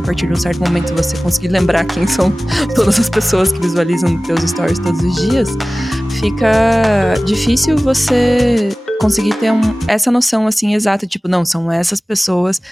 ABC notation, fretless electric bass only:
X:1
M:4/4
L:1/16
Q:"Swing 16ths" 1/4=97
K:Dm
V:1 name="Fretless electric bass" clef=bass
D,,4- D,, z D,,2 A,,,4- A,,, z D,, A,,,- | A,,,4- A,,, z D,, z3 G,, z F,, z G,, z | C,,4- C,, z C,,2 G,,,4- G,,, z C,, G,,,- | G,,,4- G,,, z C,, z8 E,, |]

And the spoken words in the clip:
partir de um certo momento, você conseguir lembrar quem são todas as pessoas que visualizam teus stories todos os dias, fica difícil você conseguir ter um, essa noção assim exata, tipo, não, são essas pessoas